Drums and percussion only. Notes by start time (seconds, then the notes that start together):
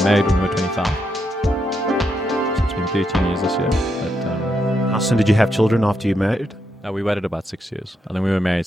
0.00 open hi-hat, shaker
0.16 shaker
0.29 kick, shaker
0.57 open hi-hat, shaker
0.73 shaker
0.86 kick, clap, shaker
1.15 open hi-hat, shaker
1.31 shaker
1.44 kick, shaker
1.72 open hi-hat, shaker
1.88 shaker
2.01 kick, clap, shaker
2.17 shaker
2.29 open hi-hat, shaker
2.45 shaker
2.58 kick, shaker
2.87 open hi-hat, shaker
3.03 shaker
3.15 kick, clap, shaker
3.44 open hi-hat, shaker
3.60 shaker
3.72 kick, crash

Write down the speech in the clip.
married when we were 25. So it's been 13 years this year. But um, How soon did you have children after you married? No, we waited about six years. I think we were married